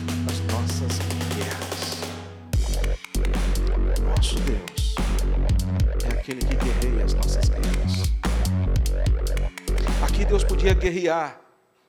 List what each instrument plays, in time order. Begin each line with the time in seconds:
Already playing: analog synth pad F#2 E3 B3 G#4
0.08 snare
0.29 snare, closed hi-hat
0.49 snare
0.70 snare, closed hi-hat
0.90 snare
1.00 snare
1.10 snare, closed hi-hat
1.21 snare
1.31 snare
1.41 snare
1.51 snare, closed hi-hat
1.62 snare
1.72 snare
1.82 snare
1.92 snare, closed hi-hat
2.02 snare
2.53 wobble bass F#1, analog synth pad F#3 C#4 A4, kick, crash
2.74 closed hi-hat
2.84 finger snap
3.04 finger snap
3.15 wobble bass F#1, closed hi-hat
3.25 finger snap
3.35 snare, clap
3.55 wobble bass F#1, closed hi-hat
3.96 closed hi-hat
4.17 wobble bass F#1, kick
4.37 snare, closed hi-hat
4.47 finger snap
4.68 finger snap
4.78 kick, closed hi-hat
4.98 wobble bass F#1, snare, clap
5.09 wobble bass F#1
5.19 closed hi-hat
5.49 wobble bass F#2, kick
5.59 closed hi-hat
5.80 wobble bass F#1, analog synth pad F#4, kick
6.00 closed hi-hat
6.11 finger snap
6.31 finger snap
6.41 wobble bass F#1, closed hi-hat
6.51 finger snap
6.61 snare, clap
6.82 wobble bass F#1, closed hi-hat
7.23 closed hi-hat
7.43 wobble bass F#1, kick
7.63 snare, closed hi-hat
7.74 finger snap
7.84 wobble bass F#2
7.94 finger snap
8.04 kick, closed hi-hat
8.25 wobble bass A1, snare, clap
8.45 wobble bass F#2, closed hi-hat
8.66 wobble bass F#1
8.76 kick
8.86 closed hi-hat
9.06 wobble bass F#1, analog synth pad A4, kick
9.27 closed hi-hat
9.37 finger snap
9.58 finger snap
9.68 wobble bass F#1, closed hi-hat
9.78 finger snap
9.88 snare, clap
10.08 wobble bass F#1, closed hi-hat
10.49 closed hi-hat
10.70 wobble bass F#1, kick